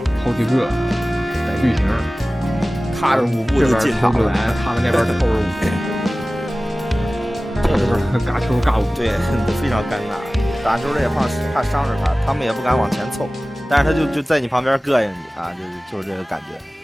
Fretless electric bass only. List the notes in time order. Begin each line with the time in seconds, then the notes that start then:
0.06 D#2
0.70 A#1
1.34 D#2
2.20 A#1
3.49 F2
4.13 C2
4.77 F2
5.63 F2
6.91 A#1
7.56 F1
8.20 A#1
9.05 F1
10.34 G#1
10.99 D#2
11.63 G#1
12.70 D#2
13.77 D#2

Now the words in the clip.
好几个摆队形，踏着舞步就进场了。篮，他们那边 跳着舞，哎呦我这个是尬球尬舞， 对，非常尴尬。你打球的也怕怕伤着他，他们也不敢往前凑，但是他就就在你旁边膈应你啊，就是就是这个感觉。